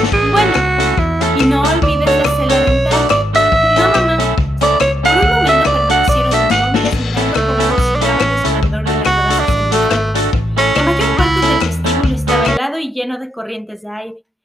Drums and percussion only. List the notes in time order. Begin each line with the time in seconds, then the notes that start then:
0.03 snare
0.12 kick, crash
0.36 closed hi-hat
0.54 cross-stick, clap
0.80 closed hi-hat
0.98 kick
1.21 closed hi-hat
1.40 cross-stick, clap
1.65 closed hi-hat
1.82 kick
2.07 closed hi-hat
2.25 cross-stick, clap
2.49 closed hi-hat
2.67 kick
2.91 closed hi-hat
3.10 cross-stick, clap
3.34 closed hi-hat
3.52 kick
3.76 closed hi-hat
3.95 cross-stick, clap
4.20 closed hi-hat
4.38 kick
4.61 closed hi-hat
4.80 cross-stick, clap
5.05 closed hi-hat
5.22 kick
5.47 closed hi-hat
5.65 cross-stick, clap
5.90 closed hi-hat
6.08 kick
6.31 closed hi-hat
6.50 snare, clap
6.74 snare
6.83 snare
6.92 kick, crash
7.17 closed hi-hat
7.35 cross-stick, clap
7.60 closed hi-hat
7.78 kick
8.01 closed hi-hat
8.20 cross-stick, clap
8.45 closed hi-hat
8.63 kick
8.87 closed hi-hat
9.05 cross-stick, clap
9.30 closed hi-hat
9.48 kick
9.72 closed hi-hat
9.91 cross-stick, clap
10.15 closed hi-hat
10.33 kick
10.57 closed hi-hat
10.76 cross-stick, clap
11.01 closed hi-hat
11.19 kick
11.42 closed hi-hat
11.61 cross-stick, clap
11.86 closed hi-hat
12.03 kick
12.28 closed hi-hat
12.46 cross-stick, clap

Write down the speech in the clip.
Bueno, y no olvides la cela dental. No, mamá. Por un momento permanecieron inmóviles mirando cómo oscilaba el resplandor de las brasas en el fuego. La mayor parte del vestíbulo estaba helado y lleno de corrientes de aire,